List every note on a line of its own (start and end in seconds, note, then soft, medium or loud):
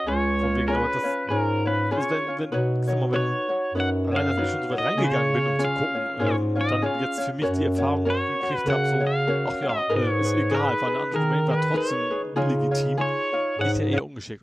0.06 0.86 C#2 medium
0.06 0.42 C#4 medium
0.06 0.42 F4 medium
0.06 0.42 G#4 medium
0.06 0.40 C#5 medium
0.06 0.71 C#5 medium
0.42 0.67 C#4 soft
0.42 0.67 F4 soft
0.42 0.68 C#5 soft
0.67 1.04 C#4 medium
0.67 1.03 F4 medium
0.67 1.03 G#4 medium
0.67 1.31 B4 medium
0.67 1.02 C#5 medium
1.04 1.29 C#4 soft
1.04 1.30 F4 soft
1.04 1.29 C#5 medium
1.29 1.94 G#2 medium
1.29 1.65 C#4 medium
1.29 1.66 F4 medium
1.29 1.65 G#4 medium
1.29 1.66 A#4 medium
1.29 1.64 C#5 medium
1.65 1.91 C#4 soft
1.65 1.90 F4 soft
1.65 1.92 B4 medium
1.65 1.91 C#5 medium
1.91 2.27 C#4 medium
1.91 2.27 F4 medium
1.91 2.26 G#4 medium
1.91 2.26 C#5 medium
1.91 2.37 C#5 medium
2.27 2.52 C#4 soft
2.27 2.52 F4 soft
2.27 2.53 C#5 soft
2.51 3.32 B2 medium
2.51 2.88 D#4 medium
2.51 2.87 F#4 medium
2.51 2.88 B4 medium
2.51 2.86 C#5 medium
2.88 3.12 D#4 soft
2.88 3.12 F#4 soft
2.88 3.12 C#5 medium
3.13 3.49 D#4 medium
3.13 3.49 F#4 medium
3.13 3.49 B4 medium
3.13 3.48 C#5 medium
3.13 3.72 C#5 medium
3.49 3.74 D#4 soft
3.49 3.75 F#4 soft
3.49 3.75 C#5 soft
3.74 4.54 F#2 medium
3.74 4.11 D#4 medium
3.74 4.12 F#4 medium
3.74 4.11 B4 medium
3.74 4.10 C#5 medium
3.80 3.89 F#5 medium
4.12 4.36 D#4 soft
4.12 4.37 F#4 soft
4.12 4.37 C#5 medium
4.16 4.71 F5 loud
4.37 4.72 D#4 medium
4.37 4.71 F#4 medium
4.37 4.73 B4 medium
4.37 4.70 C#5 medium
4.71 4.98 D#4 soft
4.71 4.97 F#4 soft
4.71 4.97 C#5 soft
4.78 5.02 D#5 medium
4.97 5.77 C#3 medium
4.97 5.34 C#4 medium
4.97 5.33 F4 medium
4.97 5.33 G#4 medium
4.97 5.32 C#5 medium
5.04 5.65 C#5 medium
5.33 5.58 C#4 soft
5.33 5.58 F4 soft
5.33 5.58 C#5 soft
5.59 5.95 C#4 medium
5.59 5.95 F4 medium
5.59 5.95 G#4 medium
5.59 5.93 C#5 medium
5.65 6.26 F5 medium
5.95 6.19 C#4 soft
5.95 6.19 F4 soft
5.95 6.20 C#5 soft
6.20 6.85 G#2 medium
6.20 6.56 C#4 medium
6.20 6.55 F4 medium
6.20 6.56 G#4 medium
6.20 6.54 C#5 medium
6.27 6.35 C#5 medium
6.55 6.81 C#4 soft
6.55 6.82 F4 soft
6.55 6.82 C#5 soft
6.61 6.86 D#5 medium
6.82 7.18 C#4 medium
6.82 7.18 F4 medium
6.82 7.18 G#4 medium
6.82 7.17 C#5 medium
6.82 7.30 F5 medium
7.18 7.41 C#4 soft
7.18 7.42 F4 soft
7.18 7.42 C#5 soft
7.42 8.24 F#2 medium
7.42 7.79 C#4 medium
7.42 7.78 F#4 medium
7.42 7.78 A#4 medium
7.42 7.77 C#5 medium
7.78 8.05 C#4 soft
7.78 8.05 F#4 medium
7.78 8.05 C#5 medium
8.05 8.41 C#4 medium
8.05 8.42 F#4 medium
8.05 8.41 A#4 medium
8.05 8.39 C#5 medium
8.10 8.57 C#5 medium
8.41 8.66 C#4 soft
8.41 8.66 F#4 soft
8.41 8.67 C#5 medium
8.57 8.71 B4 medium
8.66 9.46 C#3 medium
8.66 9.01 C#4 medium
8.66 9.00 F#4 medium
8.66 9.02 A#4 medium
8.66 8.99 C#5 medium
8.70 9.05 F#5 medium
9.00 9.27 C#4 soft
9.00 9.26 F#4 soft
9.00 9.28 C#5 medium
9.07 9.68 F5 loud
9.27 9.62 C#4 medium
9.27 9.61 F#4 medium
9.27 9.63 A#4 medium
9.27 9.61 C#5 medium
9.62 9.90 C#4 soft
9.62 9.89 F#4 soft
9.62 9.89 C#5 medium
9.69 9.94 D#5 medium
9.89 10.70 G#2 medium
9.89 10.25 D#4 medium
9.89 10.24 G#4 medium
9.89 10.24 A#4 medium
9.89 10.23 B4 medium
9.96 10.57 C#5 medium
10.24 10.50 D#4 soft
10.24 10.50 G#4 soft
10.24 10.50 B4 medium
10.51 10.86 D#4 medium
10.51 10.86 G#4 medium
10.51 10.84 B4 medium
10.51 11.16 B4 medium
10.85 11.12 D#4 soft
10.85 11.13 G#4 medium
10.85 11.12 B4 medium
11.13 11.78 D#3 medium
11.13 11.48 D#4 medium
11.13 11.48 G#4 medium
11.13 11.47 A#4 medium
11.13 11.51 A#4 medium
11.48 11.73 D#4 soft
11.48 11.74 G#4 medium
11.48 11.73 B4 soft
11.48 11.77 B4 medium
11.74 12.10 D#4 medium
11.74 12.10 G#4 medium
11.74 12.10 A#4 medium
11.74 12.09 B4 medium
11.74 12.21 C#5 medium
12.10 12.35 D#4 soft
12.10 12.35 G#4 soft
12.10 12.35 B4 soft
12.35 13.15 C#3 medium
12.35 12.72 D#4 medium
12.35 12.70 F4 medium
12.35 12.71 G#4 medium
12.35 12.70 C#5 medium
12.71 12.96 D#4 soft
12.71 12.97 F4 soft
12.71 12.97 C#5 medium
12.97 13.33 D#4 medium
12.97 13.32 F4 medium
12.97 13.33 G#4 medium
12.97 13.31 C#5 medium
12.97 13.63 C#5 medium
13.33 13.58 D#4 soft
13.33 13.58 F4 soft
13.33 13.59 C#5 medium
13.58 14.00 G#2 medium
13.58 13.94 D#4 medium
13.58 13.94 G#4 medium
13.58 13.92 C#5 medium
13.58 13.70 F#5 loud
13.93 14.00 D#4 soft
13.93 14.00 F4 soft
13.93 14.00 C#5 medium